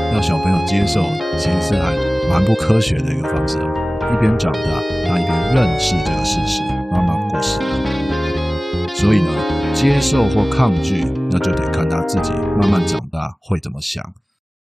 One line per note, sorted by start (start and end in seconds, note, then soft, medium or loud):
0.00 0.12 D#2 loud
0.00 0.67 C#4 medium
0.00 0.67 F4 medium
0.00 0.67 G#4 medium
0.00 0.67 C5 medium
0.00 0.16 F5 medium
0.17 0.38 D#2 medium
0.17 0.66 G#5 loud
0.56 0.66 F2 medium
0.68 1.20 F5 loud
0.81 0.91 D#2 loud
0.93 1.14 D#3 medium
1.20 1.76 C#4 medium
1.20 1.76 F4 medium
1.20 1.76 G#4 medium
1.20 1.76 C5 medium
1.20 1.68 D#5 medium
1.33 1.43 D#2 medium
1.45 1.66 D#2 medium
1.71 1.92 B1 medium
1.71 1.84 C#5 medium
1.86 2.83 C5 medium
1.97 2.17 C2 medium
1.97 2.03 D4 medium
1.97 2.72 G4 medium
1.97 2.72 A#4 medium
1.97 2.72 C5 medium
2.03 2.74 D#4 medium
2.22 2.43 C2 loud
2.60 2.71 D#2 medium
2.86 2.96 C2 medium
2.98 3.19 C3 medium
3.24 3.80 D#4 medium
3.24 3.81 G4 medium
3.24 3.81 A#4 medium
3.24 3.81 C5 medium
3.24 3.48 D#5 medium
3.36 3.47 C2 loud
3.49 3.70 D#2 medium
3.49 3.74 G5 medium
3.75 3.96 E1 medium
3.75 3.99 A#5 medium
4.01 4.21 F1 loud
4.01 4.76 D#4 medium
4.01 4.76 G4 medium
4.01 4.76 G#4 medium
4.01 4.76 A#4 loud
4.26 4.47 F1 medium
4.54 5.06 D#5 medium
4.64 4.75 G1 medium
4.90 5.00 F1 medium
5.03 5.24 F2 loud
5.03 5.52 F5 loud
5.29 5.54 D#4 medium
5.29 5.54 G4 medium
5.29 5.55 G#4 medium
5.29 5.55 A#4 medium
5.41 5.52 G1 medium
5.54 5.74 B1 loud
5.54 5.95 D4 medium
5.54 5.95 F#4 medium
5.54 5.95 A4 medium
5.54 5.95 C#5 medium
5.54 6.06 F#5 medium
5.80 6.00 G1 medium
6.05 6.26 G#1 medium
6.05 6.81 G3 medium
6.05 6.80 D#4 medium
6.05 6.81 A#4 medium
6.05 6.81 C5 medium
6.05 7.81 G#5 loud
6.31 6.51 G#1 medium
6.69 6.79 C2 loud
6.95 7.05 G#1 loud
7.07 7.28 G#2 loud
7.33 7.89 G3 medium
7.33 7.89 D#4 medium
7.33 7.90 A#4 medium
7.33 7.90 C5 loud
7.46 7.56 G#1 medium
7.60 7.85 C4 medium
7.72 7.82 C2 medium
7.85 7.95 C2 medium
7.85 8.11 C#4 medium
7.97 8.07 D2 medium
8.09 8.30 D#2 medium
8.09 8.85 C#4 medium
8.09 8.85 F4 medium
8.09 8.37 F4 loud
8.09 8.85 G#4 medium
8.09 8.85 C5 medium
8.35 8.55 D#2 medium
8.35 8.83 G#4 loud
8.73 8.83 F2 medium
8.88 9.39 F4 loud
8.99 9.09 D#2 medium
9.11 9.32 D#3 loud
9.36 9.92 C#4 medium
9.36 9.91 D#4 loud
9.36 9.93 F4 medium
9.36 9.93 G#4 medium
9.36 9.93 C5 medium
9.50 9.60 D#2 loud
9.63 9.83 D#2 loud
9.88 10.08 B1 medium
9.88 10.01 C#4 loud
10.01 11.03 C4 medium
10.13 10.34 C2 loud
10.13 10.88 C4 medium
10.13 10.88 D#4 medium
10.13 10.88 G4 medium
10.13 10.88 A#4 medium
10.38 10.59 C2 medium
10.76 10.87 D#2 loud
11.02 11.12 C2 loud
11.15 11.36 C3 loud
11.40 11.96 C4 medium
11.40 11.97 D#4 medium
11.40 11.97 G4 medium
11.40 11.97 A#4 loud
11.53 11.63 C2 loud
11.66 11.86 D#2 loud
11.66 11.90 A#5 medium
11.92 12.16 F5 medium
12.16 12.38 F1 medium
12.16 12.91 A#3 medium
12.16 12.92 D#4 medium
12.16 12.92 G4 medium
12.16 12.92 G#4 medium
12.42 12.63 F1 medium
12.62 12.69 F4 medium
12.68 12.89 F2 loud
12.68 12.99 D#4 medium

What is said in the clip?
让小朋友接受，其实是还蛮不科学的一个方式啊。一边长大，她一边认识这个事实，妈妈过世了。所以呢，接受或抗拒，那就得看她自己慢慢长大会怎么想。